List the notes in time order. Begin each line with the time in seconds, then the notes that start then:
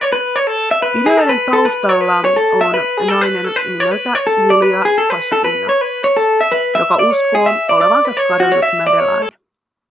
0.01 C#5
0.12 B4
0.36 C#5
0.47 A4
0.71 E5
0.82 B4
1.06 G#4
1.17 A4
1.29 B4
1.53 A4
1.65 B4
1.89 C#5
2.01 B4
2.25 C#5
2.36 A4
2.61 E5
2.74 B4
2.97 G#4
3.09 A4
3.21 B4
3.45 A4
3.56 B4
3.80 C#5
3.91 B4
4.15 C#5
4.27 A4
4.50 D5
4.62 B4
4.85 G#4
4.98 A4
5.10 B4
5.33 A4
5.45 B4
5.69 C#5
5.81 B4
6.04 C#5
6.17 A4
6.41 E5
6.51 B4
6.75 E5
6.99 D5
7.11 C#5
7.35 G#4
7.46 E5
7.69 D5
7.81 D5
8.05 B4
8.17 C#5
8.40 F#4
8.52 C#5
8.62 E5
8.87 D5
8.98 C#5
9.22 A4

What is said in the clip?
Videoiden taustalla on nainen nimeltä Julia Fastina, joka uskoo olevansa kadonnut Madeline.